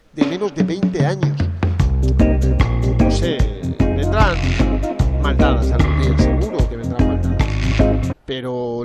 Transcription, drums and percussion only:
0.21 snare medium
0.60 high tom medium
0.83 high tom medium
1.00 mid tom medium
1.23 mid tom medium
1.40 floor tom medium
1.63 floor tom loud
1.80 kick loud
1.80 closed hi-hat medium
1.80 cabasa medium
2.03 cabasa medium
2.19 kick medium
2.19 closed hi-hat medium
2.19 cabasa medium
2.42 closed hi-hat soft
2.42 cabasa medium
2.59 kick loud
2.59 cross-stick loud
2.59 closed hi-hat medium
2.59 cabasa medium
2.82 closed hi-hat medium
2.82 cabasa medium
2.99 kick medium
2.99 closed hi-hat medium
2.99 cabasa medium
3.22 closed hi-hat soft
3.22 cabasa medium
3.39 kick loud
3.39 closed hi-hat medium
3.39 cabasa medium
3.63 cabasa soft
3.79 kick medium
3.79 closed hi-hat medium
3.79 cabasa soft
4.02 cabasa medium
4.20 kick loud
4.20 cross-stick medium
4.20 closed hi-hat medium
4.20 cabasa medium
4.20 long guiro medium
4.42 closed hi-hat medium
4.42 cabasa medium
4.60 kick medium
4.60 closed hi-hat medium
4.60 cabasa medium
4.83 closed hi-hat soft
4.83 cabasa medium
4.99 kick loud
4.99 closed hi-hat medium
4.99 cabasa medium
5.24 cabasa medium
5.40 kick medium
5.40 closed hi-hat medium
5.40 cabasa medium
5.62 closed hi-hat soft
5.62 cabasa medium
5.79 kick loud
5.79 cross-stick loud
5.79 closed hi-hat medium
5.79 cabasa medium
6.03 closed hi-hat medium
6.03 cabasa medium
6.19 kick medium
6.19 closed hi-hat medium
6.19 cabasa medium
6.41 closed hi-hat soft
6.41 cabasa medium
6.59 kick medium
6.59 closed hi-hat medium
6.59 cabasa medium
6.84 cabasa soft
6.99 kick loud
6.99 closed hi-hat medium
6.99 cabasa soft
7.23 cabasa medium
7.40 kick loud
7.40 cross-stick loud
7.40 closed hi-hat medium
7.40 cabasa medium
7.40 long guiro medium
7.63 closed hi-hat medium
7.63 cabasa medium
7.80 kick medium
7.80 closed hi-hat medium
7.80 cabasa medium
8.03 closed hi-hat soft
8.03 cabasa medium

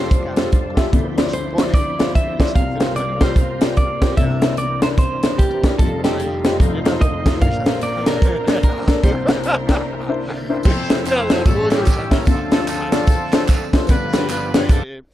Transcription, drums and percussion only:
0.11 kick loud
0.11 closed hi-hat medium
0.36 snare loud
0.36 closed hi-hat medium
0.52 kick medium
0.52 closed hi-hat medium
0.77 kick medium
0.77 snare loud
0.77 closed hi-hat medium
0.93 kick loud
0.93 closed hi-hat medium
1.18 snare loud
1.18 closed hi-hat medium
1.33 closed hi-hat medium
1.58 snare loud
1.58 closed hi-hat medium
1.74 kick loud
1.74 closed hi-hat medium
1.99 snare loud
1.99 closed hi-hat medium
2.15 kick medium
2.15 closed hi-hat medium
2.40 kick medium
2.40 snare loud
2.40 closed hi-hat medium
2.56 kick loud
2.56 closed hi-hat medium
2.80 snare loud
2.80 closed hi-hat medium
2.96 closed hi-hat medium
3.21 kick medium
3.21 snare loud
3.21 closed hi-hat medium
3.36 kick loud
3.36 closed hi-hat medium
3.61 snare loud
3.61 closed hi-hat medium
3.77 kick medium
3.77 closed hi-hat medium
4.02 kick medium
4.02 snare loud
4.02 closed hi-hat medium
4.17 kick loud
4.17 closed hi-hat medium
4.42 snare loud
4.42 closed hi-hat medium
4.57 closed hi-hat medium
4.82 snare loud
4.82 closed hi-hat medium
4.98 kick loud
4.98 closed hi-hat medium
5.23 snare loud
5.23 closed hi-hat medium
5.39 kick medium
5.39 closed hi-hat medium
5.64 kick medium
5.64 snare loud
5.64 closed hi-hat medium
5.79 kick loud
5.79 closed hi-hat medium
6.04 snare loud
6.04 closed hi-hat medium
6.20 closed hi-hat medium
6.45 snare loud
6.45 closed hi-hat medium
6.60 kick loud
6.60 closed hi-hat medium
6.85 snare loud
6.85 closed hi-hat medium
7.02 kick medium
7.02 closed hi-hat medium
7.26 kick medium
7.26 snare loud
7.26 closed hi-hat medium
7.42 kick loud
7.42 closed hi-hat medium
7.66 snare loud
7.66 closed hi-hat medium
7.81 closed hi-hat medium
8.06 snare loud
8.06 closed hi-hat medium
8.22 kick loud
8.22 closed hi-hat medium
8.48 snare loud
8.48 closed hi-hat medium
8.63 kick medium
8.63 closed hi-hat medium
8.88 kick medium
8.88 snare loud
8.88 closed hi-hat medium
9.04 kick loud
9.04 closed hi-hat medium
9.28 snare loud
9.28 closed hi-hat medium
9.44 closed hi-hat medium
9.69 kick medium
9.69 snare loud
9.69 closed hi-hat medium
10.63 kick loud
10.63 crash medium
10.63 tambourine medium
10.90 snare loud
10.90 closed hi-hat medium
10.90 tambourine medium
11.06 clap medium
11.06 closed hi-hat medium
11.06 tambourine medium
11.30 snare loud
11.30 closed hi-hat medium
11.30 tambourine medium
11.45 kick loud
11.45 closed hi-hat medium
11.45 tambourine medium
11.71 snare loud
11.71 clap medium
11.71 closed hi-hat medium
11.71 tambourine medium
11.86 kick medium
11.86 clap medium
11.86 closed hi-hat medium
11.86 tambourine medium
12.11 kick medium
12.11 snare loud
12.11 closed hi-hat medium
12.11 tambourine soft
12.25 kick loud
12.25 closed hi-hat medium
12.25 tambourine medium
12.52 snare loud
12.52 closed hi-hat medium
12.52 tambourine medium
12.67 clap medium
12.67 closed hi-hat medium
12.67 tambourine medium
12.92 snare loud
12.92 closed hi-hat medium
12.92 tambourine medium
13.07 kick loud
13.07 closed hi-hat medium
13.07 tambourine medium
13.32 snare loud
13.32 clap medium
13.32 closed hi-hat medium
13.32 tambourine medium
13.48 kick medium
13.48 clap loud
13.48 closed hi-hat medium
13.48 tambourine loud
13.73 kick medium
13.73 snare loud
13.73 closed hi-hat medium
13.73 tambourine medium
13.87 kick loud
13.87 closed hi-hat medium
13.87 tambourine medium
14.13 snare loud
14.13 closed hi-hat medium
14.13 tambourine medium
14.29 clap medium
14.29 closed hi-hat medium
14.29 tambourine medium
14.54 snare loud
14.54 closed hi-hat medium
14.54 tambourine medium
14.69 kick loud
14.69 closed hi-hat medium
14.69 tambourine medium

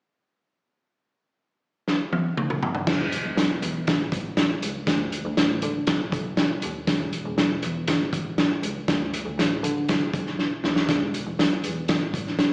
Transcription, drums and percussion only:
1.88 snare medium
2.13 high tom medium
2.37 mid tom medium
2.50 mid tom medium
2.63 floor tom loud
2.75 floor tom medium
2.87 kick loud
2.87 snare loud
2.87 crash medium
3.12 closed hi-hat medium
3.37 snare loud
3.37 closed hi-hat medium
3.62 closed hi-hat medium
3.87 kick medium
3.87 snare loud
3.87 closed hi-hat medium
4.12 kick medium
4.12 closed hi-hat medium
4.37 snare loud
4.37 closed hi-hat medium
4.62 closed hi-hat medium
4.87 kick loud
4.87 snare loud
4.87 closed hi-hat medium
5.12 closed hi-hat medium
5.37 snare loud
5.37 closed hi-hat medium
5.62 closed hi-hat medium
5.87 kick medium
5.87 snare loud
5.87 closed hi-hat medium
6.12 kick medium
6.12 closed hi-hat medium
6.37 snare loud
6.37 closed hi-hat medium
6.62 closed hi-hat medium
6.87 kick loud
6.87 snare loud
6.87 closed hi-hat medium
7.13 closed hi-hat medium
7.38 snare loud
7.38 closed hi-hat medium
7.62 closed hi-hat medium
7.87 kick medium
7.87 snare loud
7.87 closed hi-hat medium
8.13 kick medium
8.13 closed hi-hat medium
8.38 snare loud
8.38 closed hi-hat medium
8.63 closed hi-hat medium
8.88 kick loud
8.88 snare loud
8.88 closed hi-hat medium
9.13 closed hi-hat medium
9.39 snare loud
9.39 closed hi-hat medium
9.64 closed hi-hat medium
9.89 kick medium
9.89 snare loud
9.89 closed hi-hat medium
10.14 kick medium
10.14 closed hi-hat medium
10.27 snare soft
10.39 snare soft
10.64 snare medium
10.76 snare medium
10.89 kick loud
10.89 snare loud
10.89 closed hi-hat medium
11.14 closed hi-hat medium
11.39 snare loud
11.39 closed hi-hat medium
11.64 closed hi-hat medium
11.88 kick medium
11.88 snare loud
11.88 closed hi-hat medium
12.14 kick medium
12.14 closed hi-hat medium
12.27 snare soft
12.39 snare loud
12.39 closed hi-hat medium

